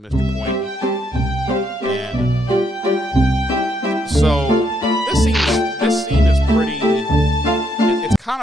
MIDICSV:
0, 0, Header, 1, 7, 480
1, 0, Start_track
1, 0, Key_signature, 0, "major"
1, 0, Tempo, 338600
1, 177, Time_signature, 3, 2, 24, 8
1, 4026, Tempo, 329308
1, 11776, End_track
2, 0, Start_track
2, 0, Title_t, "Violin section"
2, 0, Program_c, 0, 48
2, 185, Note_on_c, 0, 76, 51
2, 864, Note_off_c, 0, 76, 0
2, 918, Note_on_c, 0, 79, 52
2, 1161, Note_off_c, 0, 79, 0
2, 1163, Note_on_c, 0, 81, 50
2, 1627, Note_off_c, 0, 81, 0
2, 1631, Note_on_c, 0, 79, 51
2, 2096, Note_off_c, 0, 79, 0
2, 2108, Note_on_c, 0, 77, 53
2, 2590, Note_off_c, 0, 77, 0
2, 2599, Note_on_c, 0, 76, 48
2, 3044, Note_on_c, 0, 74, 49
2, 3047, Note_off_c, 0, 76, 0
2, 3524, Note_on_c, 0, 79, 63
2, 3534, Note_off_c, 0, 74, 0
2, 5943, Note_off_c, 0, 79, 0
2, 5950, Note_on_c, 0, 77, 63
2, 6654, Note_off_c, 0, 77, 0
2, 6661, Note_on_c, 0, 81, 60
2, 6901, Note_off_c, 0, 81, 0
2, 6916, Note_on_c, 0, 83, 67
2, 7380, Note_off_c, 0, 83, 0
2, 7381, Note_on_c, 0, 81, 61
2, 7854, Note_off_c, 0, 81, 0
2, 7862, Note_on_c, 0, 79, 65
2, 8343, Note_off_c, 0, 79, 0
2, 8347, Note_on_c, 0, 77, 58
2, 8810, Note_on_c, 0, 76, 67
2, 8817, Note_off_c, 0, 77, 0
2, 9302, Note_on_c, 0, 81, 76
2, 9312, Note_off_c, 0, 76, 0
2, 11657, Note_off_c, 0, 81, 0
2, 11715, Note_on_c, 0, 79, 73
2, 11776, Note_off_c, 0, 79, 0
2, 11776, End_track
3, 0, Start_track
3, 0, Title_t, "Violin section"
3, 0, Program_c, 1, 48
3, 648, Note_on_c, 1, 67, 32
3, 651, Note_on_c, 1, 72, 33
3, 761, Note_off_c, 1, 67, 0
3, 765, Note_off_c, 1, 72, 0
3, 1163, Note_on_c, 1, 72, 31
3, 1168, Note_on_c, 1, 67, 32
3, 1276, Note_off_c, 1, 72, 0
3, 1281, Note_off_c, 1, 67, 0
3, 2103, Note_on_c, 1, 67, 32
3, 2112, Note_on_c, 1, 72, 33
3, 2217, Note_off_c, 1, 67, 0
3, 2226, Note_off_c, 1, 72, 0
3, 2592, Note_on_c, 1, 72, 32
3, 2602, Note_on_c, 1, 67, 31
3, 2705, Note_off_c, 1, 72, 0
3, 2715, Note_off_c, 1, 67, 0
3, 3530, Note_on_c, 1, 74, 35
3, 3538, Note_on_c, 1, 67, 35
3, 3644, Note_off_c, 1, 74, 0
3, 3652, Note_off_c, 1, 67, 0
3, 4034, Note_on_c, 1, 67, 35
3, 4038, Note_on_c, 1, 74, 34
3, 4151, Note_off_c, 1, 67, 0
3, 4154, Note_off_c, 1, 74, 0
3, 4976, Note_on_c, 1, 67, 38
3, 4984, Note_on_c, 1, 76, 36
3, 5093, Note_off_c, 1, 67, 0
3, 5101, Note_off_c, 1, 76, 0
3, 5488, Note_on_c, 1, 67, 36
3, 5489, Note_on_c, 1, 76, 35
3, 5604, Note_off_c, 1, 67, 0
3, 5605, Note_off_c, 1, 76, 0
3, 6437, Note_on_c, 1, 69, 38
3, 6438, Note_on_c, 1, 74, 40
3, 6554, Note_off_c, 1, 69, 0
3, 6555, Note_off_c, 1, 74, 0
3, 6924, Note_on_c, 1, 74, 40
3, 6931, Note_on_c, 1, 69, 35
3, 7041, Note_off_c, 1, 74, 0
3, 7047, Note_off_c, 1, 69, 0
3, 7850, Note_on_c, 1, 69, 38
3, 7859, Note_on_c, 1, 74, 37
3, 7966, Note_off_c, 1, 69, 0
3, 7976, Note_off_c, 1, 74, 0
3, 8345, Note_on_c, 1, 74, 38
3, 8350, Note_on_c, 1, 69, 38
3, 8462, Note_off_c, 1, 74, 0
3, 8466, Note_off_c, 1, 69, 0
3, 9323, Note_on_c, 1, 67, 40
3, 9328, Note_on_c, 1, 76, 42
3, 9440, Note_off_c, 1, 67, 0
3, 9444, Note_off_c, 1, 76, 0
3, 9815, Note_on_c, 1, 76, 39
3, 9820, Note_on_c, 1, 67, 37
3, 9932, Note_off_c, 1, 76, 0
3, 9936, Note_off_c, 1, 67, 0
3, 10746, Note_on_c, 1, 65, 43
3, 10749, Note_on_c, 1, 77, 44
3, 10863, Note_off_c, 1, 65, 0
3, 10866, Note_off_c, 1, 77, 0
3, 11252, Note_on_c, 1, 77, 39
3, 11266, Note_on_c, 1, 65, 39
3, 11369, Note_off_c, 1, 77, 0
3, 11382, Note_off_c, 1, 65, 0
3, 11776, End_track
4, 0, Start_track
4, 0, Title_t, "French horn section"
4, 0, Program_c, 2, 60
4, 652, Note_on_c, 2, 55, 33
4, 657, Note_on_c, 2, 67, 35
4, 833, Note_off_c, 2, 55, 0
4, 837, Note_off_c, 2, 67, 0
4, 1151, Note_on_c, 2, 67, 34
4, 1154, Note_on_c, 2, 55, 35
4, 1322, Note_off_c, 2, 67, 0
4, 1324, Note_off_c, 2, 55, 0
4, 2094, Note_on_c, 2, 55, 37
4, 2101, Note_on_c, 2, 67, 34
4, 2270, Note_off_c, 2, 55, 0
4, 2276, Note_off_c, 2, 67, 0
4, 2568, Note_on_c, 2, 55, 37
4, 2573, Note_on_c, 2, 67, 33
4, 2740, Note_off_c, 2, 55, 0
4, 2744, Note_off_c, 2, 67, 0
4, 3528, Note_on_c, 2, 65, 36
4, 3532, Note_on_c, 2, 55, 37
4, 3707, Note_off_c, 2, 65, 0
4, 3711, Note_off_c, 2, 55, 0
4, 4015, Note_on_c, 2, 55, 38
4, 4015, Note_on_c, 2, 65, 38
4, 4187, Note_off_c, 2, 55, 0
4, 4187, Note_off_c, 2, 65, 0
4, 4983, Note_on_c, 2, 64, 39
4, 4988, Note_on_c, 2, 55, 40
4, 5163, Note_off_c, 2, 64, 0
4, 5167, Note_off_c, 2, 55, 0
4, 5483, Note_on_c, 2, 64, 39
4, 5486, Note_on_c, 2, 55, 41
4, 5653, Note_off_c, 2, 64, 0
4, 5655, Note_off_c, 2, 55, 0
4, 6420, Note_on_c, 2, 65, 39
4, 6427, Note_on_c, 2, 57, 40
4, 6596, Note_off_c, 2, 65, 0
4, 6602, Note_off_c, 2, 57, 0
4, 6919, Note_on_c, 2, 57, 41
4, 6924, Note_on_c, 2, 65, 43
4, 7086, Note_off_c, 2, 57, 0
4, 7090, Note_off_c, 2, 65, 0
4, 7858, Note_on_c, 2, 65, 44
4, 7864, Note_on_c, 2, 57, 41
4, 8036, Note_off_c, 2, 65, 0
4, 8041, Note_off_c, 2, 57, 0
4, 8366, Note_on_c, 2, 57, 41
4, 8366, Note_on_c, 2, 65, 40
4, 8532, Note_off_c, 2, 57, 0
4, 8532, Note_off_c, 2, 65, 0
4, 9350, Note_on_c, 2, 57, 43
4, 9357, Note_on_c, 2, 67, 44
4, 9522, Note_off_c, 2, 57, 0
4, 9527, Note_off_c, 2, 67, 0
4, 9818, Note_on_c, 2, 57, 40
4, 9823, Note_on_c, 2, 67, 45
4, 9985, Note_off_c, 2, 57, 0
4, 9989, Note_off_c, 2, 67, 0
4, 10749, Note_on_c, 2, 65, 45
4, 10751, Note_on_c, 2, 57, 46
4, 10927, Note_off_c, 2, 65, 0
4, 10928, Note_off_c, 2, 57, 0
4, 11249, Note_on_c, 2, 57, 47
4, 11254, Note_on_c, 2, 65, 44
4, 11419, Note_off_c, 2, 57, 0
4, 11422, Note_off_c, 2, 65, 0
4, 11776, End_track
5, 0, Start_track
5, 0, Title_t, "Viola section"
5, 0, Program_c, 3, 48
5, 655, Note_on_c, 3, 55, 34
5, 655, Note_on_c, 3, 60, 34
5, 769, Note_off_c, 3, 55, 0
5, 769, Note_off_c, 3, 60, 0
5, 1154, Note_on_c, 3, 55, 32
5, 1163, Note_on_c, 3, 60, 34
5, 1267, Note_off_c, 3, 55, 0
5, 1277, Note_off_c, 3, 60, 0
5, 2086, Note_on_c, 3, 55, 36
5, 2090, Note_on_c, 3, 60, 35
5, 2200, Note_off_c, 3, 55, 0
5, 2203, Note_off_c, 3, 60, 0
5, 2566, Note_on_c, 3, 60, 36
5, 2572, Note_on_c, 3, 55, 34
5, 2679, Note_off_c, 3, 60, 0
5, 2686, Note_off_c, 3, 55, 0
5, 3529, Note_on_c, 3, 65, 36
5, 3532, Note_on_c, 3, 55, 36
5, 3642, Note_off_c, 3, 65, 0
5, 3646, Note_off_c, 3, 55, 0
5, 4014, Note_on_c, 3, 55, 38
5, 4015, Note_on_c, 3, 65, 36
5, 4130, Note_off_c, 3, 55, 0
5, 4132, Note_off_c, 3, 65, 0
5, 4970, Note_on_c, 3, 60, 37
5, 4972, Note_on_c, 3, 64, 39
5, 5087, Note_off_c, 3, 60, 0
5, 5089, Note_off_c, 3, 64, 0
5, 5459, Note_on_c, 3, 60, 41
5, 5461, Note_on_c, 3, 64, 38
5, 5576, Note_off_c, 3, 60, 0
5, 5578, Note_off_c, 3, 64, 0
5, 6423, Note_on_c, 3, 65, 41
5, 6424, Note_on_c, 3, 57, 41
5, 6539, Note_off_c, 3, 65, 0
5, 6540, Note_off_c, 3, 57, 0
5, 6906, Note_on_c, 3, 65, 40
5, 6907, Note_on_c, 3, 57, 39
5, 7023, Note_off_c, 3, 65, 0
5, 7024, Note_off_c, 3, 57, 0
5, 7860, Note_on_c, 3, 57, 42
5, 7862, Note_on_c, 3, 65, 41
5, 7976, Note_off_c, 3, 57, 0
5, 7979, Note_off_c, 3, 65, 0
5, 8347, Note_on_c, 3, 65, 42
5, 8352, Note_on_c, 3, 57, 39
5, 8463, Note_off_c, 3, 65, 0
5, 8468, Note_off_c, 3, 57, 0
5, 9322, Note_on_c, 3, 57, 42
5, 9322, Note_on_c, 3, 64, 44
5, 9439, Note_off_c, 3, 57, 0
5, 9439, Note_off_c, 3, 64, 0
5, 9809, Note_on_c, 3, 64, 43
5, 9817, Note_on_c, 3, 57, 44
5, 9925, Note_off_c, 3, 64, 0
5, 9934, Note_off_c, 3, 57, 0
5, 10740, Note_on_c, 3, 62, 46
5, 10745, Note_on_c, 3, 57, 43
5, 10856, Note_off_c, 3, 62, 0
5, 10861, Note_off_c, 3, 57, 0
5, 11233, Note_on_c, 3, 62, 41
5, 11238, Note_on_c, 3, 57, 44
5, 11350, Note_off_c, 3, 62, 0
5, 11354, Note_off_c, 3, 57, 0
5, 11776, End_track
6, 0, Start_track
6, 0, Title_t, "Cello section"
6, 0, Program_c, 4, 48
6, 179, Note_on_c, 4, 48, 43
6, 557, Note_off_c, 4, 48, 0
6, 1628, Note_on_c, 4, 48, 46
6, 1994, Note_off_c, 4, 48, 0
6, 3045, Note_on_c, 4, 47, 48
6, 3429, Note_off_c, 4, 47, 0
6, 4489, Note_on_c, 4, 48, 51
6, 4872, Note_off_c, 4, 48, 0
6, 5946, Note_on_c, 4, 50, 54
6, 6319, Note_off_c, 4, 50, 0
6, 7376, Note_on_c, 4, 50, 56
6, 7748, Note_off_c, 4, 50, 0
6, 8806, Note_on_c, 4, 49, 58
6, 9203, Note_off_c, 4, 49, 0
6, 10269, Note_on_c, 4, 50, 57
6, 10638, Note_off_c, 4, 50, 0
6, 11699, Note_on_c, 4, 43, 62
6, 11776, Note_off_c, 4, 43, 0
6, 11776, End_track
7, 0, Start_track
7, 0, Title_t, "Double bass section"
7, 0, Program_c, 5, 48
7, 173, Note_on_c, 5, 36, 47
7, 554, Note_off_c, 5, 36, 0
7, 1623, Note_on_c, 5, 36, 51
7, 1991, Note_off_c, 5, 36, 0
7, 3039, Note_on_c, 5, 35, 49
7, 3426, Note_off_c, 5, 35, 0
7, 4482, Note_on_c, 5, 36, 53
7, 4868, Note_off_c, 5, 36, 0
7, 5934, Note_on_c, 5, 38, 58
7, 6313, Note_off_c, 5, 38, 0
7, 7367, Note_on_c, 5, 38, 60
7, 7743, Note_off_c, 5, 38, 0
7, 8817, Note_on_c, 5, 37, 60
7, 9208, Note_off_c, 5, 37, 0
7, 10257, Note_on_c, 5, 38, 57
7, 10632, Note_off_c, 5, 38, 0
7, 11704, Note_on_c, 5, 31, 61
7, 11776, Note_off_c, 5, 31, 0
7, 11776, End_track
0, 0, End_of_file